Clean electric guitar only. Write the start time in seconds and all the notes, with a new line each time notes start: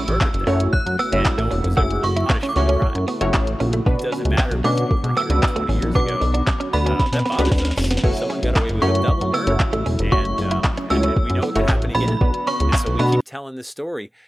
0.08 muted clean electric guitar stroke
0.47 A3
0.99 B3
1.25 muted clean electric guitar stroke
1.38 A3
1.51 C#4
1.77 F#4
2.03 muted clean electric guitar stroke
2.16 E4
2.43 C#4
2.56 muted clean electric guitar stroke
2.69 C#4
2.82 muted clean electric guitar stroke
3.08 B3
3.21 A3
3.34 muted clean electric guitar stroke
3.60 C#4
3.73 A3
3.86 B3
4.13 C#4
4.26 muted clean electric guitar stroke
4.64 A3
5.17 B3
5.43 muted clean electric guitar stroke
5.56 A3
5.69 C#4
5.95 B3
6.21 muted clean electric guitar stroke
6.34 D4
6.60 C#4
6.73 muted clean electric guitar stroke
6.86 C#4
6.99 muted clean electric guitar stroke
7.26 B3
7.39 A3
7.52 muted clean electric guitar stroke
7.78 C#4
7.91 B3
8.04 B3
8.30 C#4
8.43 muted clean electric guitar stroke
8.82 A3
9.34 B3
9.60 muted clean electric guitar stroke
9.73 A3
9.86 C#4
10.12 F#4
10.38 muted clean electric guitar stroke
10.51 E4
10.78 C#4
10.91 muted clean electric guitar stroke
11.04 C#4
11.17 muted clean electric guitar stroke
11.43 B3
11.56 A3
11.69 muted clean electric guitar stroke
11.95 C#4
12.08 A3
12.21 B3
12.48 C#4
12.61 muted clean electric guitar stroke
13.00 A3